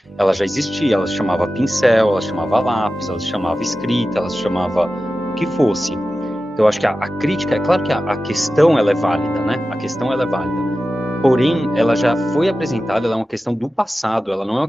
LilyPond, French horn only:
\new Staff \with { instrumentName = "French horn" } { \time 4/4 \key g \major \tempo 4 = 73 r8 d'4 e'8 ees'4. c'8 | d'8 d'8 a8 b8 c'4 d'4 | r8 d'4 e'8 d'4. c'8 | d'8 d'8 b8 c'8 d'4 e'4 | }